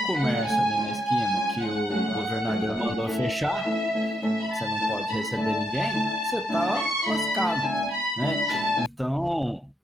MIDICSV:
0, 0, Header, 1, 3, 480
1, 0, Start_track
1, 0, Key_signature, 3, "minor"
1, 0, Tempo, 562324
1, 668, Time_signature, 2, 2, 24, 8
1, 1627, Tempo, 579151
1, 2587, Key_signature, 3, "major"
1, 3547, Tempo, 568720
1, 7460, End_track
2, 0, Start_track
2, 0, Title_t, "Violin section"
2, 0, Program_c, 0, 48
2, 0, Note_on_c, 0, 83, 78
2, 147, Note_off_c, 0, 83, 0
2, 160, Note_on_c, 0, 78, 78
2, 395, Note_on_c, 0, 80, 93
2, 398, Note_off_c, 0, 78, 0
2, 857, Note_off_c, 0, 80, 0
2, 883, Note_on_c, 0, 80, 94
2, 1340, Note_off_c, 0, 80, 0
2, 1378, Note_on_c, 0, 78, 75
2, 2318, Note_off_c, 0, 78, 0
2, 2328, Note_on_c, 0, 78, 68
2, 2504, Note_off_c, 0, 78, 0
2, 2519, Note_on_c, 0, 78, 38
2, 2574, Note_on_c, 0, 76, 66
2, 2584, Note_off_c, 0, 78, 0
2, 3515, Note_off_c, 0, 76, 0
2, 3525, Note_on_c, 0, 76, 74
2, 3704, Note_off_c, 0, 76, 0
2, 3717, Note_on_c, 0, 83, 59
2, 3784, Note_off_c, 0, 83, 0
2, 3799, Note_on_c, 0, 81, 91
2, 4274, Note_off_c, 0, 81, 0
2, 4275, Note_on_c, 0, 83, 71
2, 4508, Note_on_c, 0, 81, 82
2, 4509, Note_off_c, 0, 83, 0
2, 5427, Note_off_c, 0, 81, 0
2, 5456, Note_on_c, 0, 81, 70
2, 5684, Note_off_c, 0, 81, 0
2, 5685, Note_on_c, 0, 85, 80
2, 5921, Note_on_c, 0, 83, 86
2, 5934, Note_off_c, 0, 85, 0
2, 6298, Note_off_c, 0, 83, 0
2, 6300, Note_on_c, 0, 81, 66
2, 6416, Note_off_c, 0, 81, 0
2, 6433, Note_on_c, 0, 80, 73
2, 6669, Note_on_c, 0, 83, 72
2, 6676, Note_off_c, 0, 80, 0
2, 6893, Note_off_c, 0, 83, 0
2, 6908, Note_on_c, 0, 83, 73
2, 7134, Note_off_c, 0, 83, 0
2, 7155, Note_on_c, 0, 81, 81
2, 7389, Note_off_c, 0, 81, 0
2, 7391, Note_on_c, 0, 80, 73
2, 7460, Note_off_c, 0, 80, 0
2, 7460, End_track
3, 0, Start_track
3, 0, Title_t, "Nylon-string guitar"
3, 0, Program_c, 1, 24
3, 176, Note_on_c, 1, 54, 48
3, 187, Note_on_c, 1, 57, 55
3, 187, Note_on_c, 1, 61, 45
3, 192, Note_on_c, 1, 66, 54
3, 327, Note_off_c, 1, 54, 0
3, 332, Note_off_c, 1, 57, 0
3, 333, Note_off_c, 1, 61, 0
3, 335, Note_off_c, 1, 66, 0
3, 413, Note_on_c, 1, 54, 40
3, 420, Note_on_c, 1, 61, 37
3, 421, Note_on_c, 1, 57, 46
3, 426, Note_on_c, 1, 66, 46
3, 564, Note_off_c, 1, 54, 0
3, 568, Note_off_c, 1, 57, 0
3, 568, Note_off_c, 1, 61, 0
3, 571, Note_off_c, 1, 66, 0
3, 652, Note_on_c, 1, 49, 61
3, 655, Note_on_c, 1, 53, 52
3, 661, Note_on_c, 1, 65, 66
3, 662, Note_on_c, 1, 56, 66
3, 665, Note_on_c, 1, 61, 64
3, 805, Note_off_c, 1, 49, 0
3, 806, Note_off_c, 1, 53, 0
3, 809, Note_off_c, 1, 65, 0
3, 810, Note_off_c, 1, 56, 0
3, 811, Note_off_c, 1, 61, 0
3, 1138, Note_on_c, 1, 53, 49
3, 1143, Note_on_c, 1, 61, 57
3, 1146, Note_on_c, 1, 56, 54
3, 1149, Note_on_c, 1, 65, 57
3, 1287, Note_off_c, 1, 53, 0
3, 1289, Note_off_c, 1, 61, 0
3, 1291, Note_off_c, 1, 56, 0
3, 1292, Note_off_c, 1, 65, 0
3, 1372, Note_on_c, 1, 53, 39
3, 1378, Note_on_c, 1, 56, 45
3, 1385, Note_on_c, 1, 61, 47
3, 1390, Note_on_c, 1, 65, 45
3, 1523, Note_off_c, 1, 53, 0
3, 1526, Note_off_c, 1, 56, 0
3, 1529, Note_off_c, 1, 61, 0
3, 1532, Note_off_c, 1, 65, 0
3, 1613, Note_on_c, 1, 42, 55
3, 1618, Note_on_c, 1, 54, 60
3, 1622, Note_on_c, 1, 49, 67
3, 1623, Note_on_c, 1, 57, 59
3, 1626, Note_on_c, 1, 61, 64
3, 1627, Note_on_c, 1, 66, 66
3, 1762, Note_off_c, 1, 42, 0
3, 1764, Note_off_c, 1, 54, 0
3, 1766, Note_off_c, 1, 49, 0
3, 1767, Note_off_c, 1, 57, 0
3, 1768, Note_off_c, 1, 61, 0
3, 1769, Note_off_c, 1, 66, 0
3, 2093, Note_on_c, 1, 54, 60
3, 2093, Note_on_c, 1, 57, 53
3, 2100, Note_on_c, 1, 66, 58
3, 2101, Note_on_c, 1, 61, 44
3, 2244, Note_off_c, 1, 54, 0
3, 2244, Note_off_c, 1, 57, 0
3, 2247, Note_off_c, 1, 66, 0
3, 2248, Note_off_c, 1, 61, 0
3, 2350, Note_on_c, 1, 54, 46
3, 2356, Note_on_c, 1, 57, 49
3, 2361, Note_on_c, 1, 61, 48
3, 2365, Note_on_c, 1, 66, 39
3, 2492, Note_off_c, 1, 54, 0
3, 2495, Note_off_c, 1, 57, 0
3, 2498, Note_off_c, 1, 61, 0
3, 2500, Note_off_c, 1, 66, 0
3, 2582, Note_on_c, 1, 45, 48
3, 2588, Note_on_c, 1, 61, 43
3, 2589, Note_on_c, 1, 52, 46
3, 2594, Note_on_c, 1, 64, 53
3, 2596, Note_on_c, 1, 57, 56
3, 2731, Note_off_c, 1, 45, 0
3, 2734, Note_off_c, 1, 61, 0
3, 2735, Note_off_c, 1, 52, 0
3, 2737, Note_off_c, 1, 64, 0
3, 2738, Note_off_c, 1, 57, 0
3, 3068, Note_on_c, 1, 57, 45
3, 3071, Note_on_c, 1, 52, 39
3, 3078, Note_on_c, 1, 61, 38
3, 3081, Note_on_c, 1, 64, 44
3, 3213, Note_off_c, 1, 57, 0
3, 3215, Note_off_c, 1, 52, 0
3, 3218, Note_off_c, 1, 61, 0
3, 3220, Note_off_c, 1, 64, 0
3, 3309, Note_on_c, 1, 52, 42
3, 3314, Note_on_c, 1, 57, 39
3, 3319, Note_on_c, 1, 61, 37
3, 3319, Note_on_c, 1, 64, 39
3, 3451, Note_off_c, 1, 52, 0
3, 3454, Note_off_c, 1, 57, 0
3, 3456, Note_off_c, 1, 61, 0
3, 3456, Note_off_c, 1, 64, 0
3, 3545, Note_on_c, 1, 45, 51
3, 3546, Note_on_c, 1, 52, 52
3, 3548, Note_on_c, 1, 61, 53
3, 3551, Note_on_c, 1, 64, 50
3, 3553, Note_on_c, 1, 57, 53
3, 3692, Note_off_c, 1, 45, 0
3, 3692, Note_off_c, 1, 52, 0
3, 3693, Note_off_c, 1, 61, 0
3, 3695, Note_off_c, 1, 64, 0
3, 3696, Note_off_c, 1, 57, 0
3, 4025, Note_on_c, 1, 52, 43
3, 4031, Note_on_c, 1, 57, 38
3, 4040, Note_on_c, 1, 61, 45
3, 4042, Note_on_c, 1, 64, 42
3, 4171, Note_off_c, 1, 52, 0
3, 4174, Note_off_c, 1, 57, 0
3, 4179, Note_off_c, 1, 61, 0
3, 4180, Note_off_c, 1, 64, 0
3, 4279, Note_on_c, 1, 57, 38
3, 4280, Note_on_c, 1, 52, 37
3, 4286, Note_on_c, 1, 61, 35
3, 4288, Note_on_c, 1, 64, 40
3, 4416, Note_off_c, 1, 57, 0
3, 4417, Note_off_c, 1, 52, 0
3, 4420, Note_off_c, 1, 61, 0
3, 4421, Note_off_c, 1, 64, 0
3, 4509, Note_on_c, 1, 50, 44
3, 4512, Note_on_c, 1, 57, 59
3, 4514, Note_on_c, 1, 62, 55
3, 4516, Note_on_c, 1, 64, 59
3, 4652, Note_off_c, 1, 50, 0
3, 4653, Note_off_c, 1, 57, 0
3, 4654, Note_off_c, 1, 62, 0
3, 4655, Note_off_c, 1, 64, 0
3, 4985, Note_on_c, 1, 50, 41
3, 4989, Note_on_c, 1, 57, 46
3, 4997, Note_on_c, 1, 62, 49
3, 5001, Note_on_c, 1, 64, 56
3, 5127, Note_off_c, 1, 50, 0
3, 5130, Note_off_c, 1, 57, 0
3, 5134, Note_off_c, 1, 62, 0
3, 5136, Note_off_c, 1, 64, 0
3, 5456, Note_on_c, 1, 57, 50
3, 5457, Note_on_c, 1, 50, 54
3, 5462, Note_on_c, 1, 62, 59
3, 5465, Note_on_c, 1, 64, 64
3, 5604, Note_off_c, 1, 50, 0
3, 5604, Note_off_c, 1, 57, 0
3, 5607, Note_off_c, 1, 62, 0
3, 5608, Note_off_c, 1, 64, 0
3, 5941, Note_on_c, 1, 50, 44
3, 5941, Note_on_c, 1, 57, 48
3, 5949, Note_on_c, 1, 64, 43
3, 5950, Note_on_c, 1, 62, 45
3, 6089, Note_off_c, 1, 50, 0
3, 6089, Note_off_c, 1, 57, 0
3, 6093, Note_off_c, 1, 64, 0
3, 6094, Note_off_c, 1, 62, 0
3, 6191, Note_on_c, 1, 50, 33
3, 6193, Note_on_c, 1, 57, 37
3, 6199, Note_on_c, 1, 62, 41
3, 6211, Note_on_c, 1, 64, 39
3, 6335, Note_off_c, 1, 50, 0
3, 6336, Note_off_c, 1, 57, 0
3, 6338, Note_off_c, 1, 62, 0
3, 6345, Note_off_c, 1, 64, 0
3, 6423, Note_on_c, 1, 40, 60
3, 6425, Note_on_c, 1, 47, 51
3, 6425, Note_on_c, 1, 62, 50
3, 6428, Note_on_c, 1, 56, 49
3, 6428, Note_on_c, 1, 64, 57
3, 6430, Note_on_c, 1, 52, 54
3, 6573, Note_off_c, 1, 40, 0
3, 6574, Note_off_c, 1, 47, 0
3, 6574, Note_off_c, 1, 62, 0
3, 6576, Note_off_c, 1, 56, 0
3, 6576, Note_off_c, 1, 64, 0
3, 6577, Note_off_c, 1, 52, 0
3, 6909, Note_on_c, 1, 52, 38
3, 6915, Note_on_c, 1, 56, 41
3, 6917, Note_on_c, 1, 62, 51
3, 6921, Note_on_c, 1, 64, 46
3, 7056, Note_off_c, 1, 52, 0
3, 7059, Note_off_c, 1, 56, 0
3, 7060, Note_off_c, 1, 62, 0
3, 7062, Note_off_c, 1, 64, 0
3, 7146, Note_on_c, 1, 52, 38
3, 7152, Note_on_c, 1, 62, 42
3, 7154, Note_on_c, 1, 56, 41
3, 7162, Note_on_c, 1, 64, 38
3, 7291, Note_off_c, 1, 52, 0
3, 7294, Note_off_c, 1, 62, 0
3, 7295, Note_off_c, 1, 56, 0
3, 7299, Note_off_c, 1, 64, 0
3, 7372, Note_on_c, 1, 40, 48
3, 7375, Note_on_c, 1, 52, 57
3, 7376, Note_on_c, 1, 47, 59
3, 7380, Note_on_c, 1, 56, 58
3, 7382, Note_on_c, 1, 62, 58
3, 7385, Note_on_c, 1, 64, 60
3, 7460, Note_off_c, 1, 40, 0
3, 7460, Note_off_c, 1, 47, 0
3, 7460, Note_off_c, 1, 52, 0
3, 7460, Note_off_c, 1, 56, 0
3, 7460, Note_off_c, 1, 62, 0
3, 7460, Note_off_c, 1, 64, 0
3, 7460, End_track
0, 0, End_of_file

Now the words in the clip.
comércio ali na esquina que o ah, governador é mandou fechar, você não pode receber ninguém, você tá lascado, né? Sim. Então,